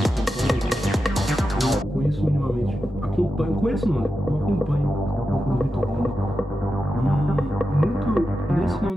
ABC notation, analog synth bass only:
X:1
M:4/4
L:1/16
Q:1/4=135
K:Gm
V:1 name="Analog synth bass" clef=bass
z G,,, z G,,, z B,,, G,,, z2 G,,, G,, z4 G,,, | G,,,16- | G,,,16- | G,,,16- |
G,,,16 |]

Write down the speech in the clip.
acompanha as outras, eu conheço minimamente, acompanho, conheço não, né? Eu acompanho um pouco do Vitor Roma. E muito, nesse final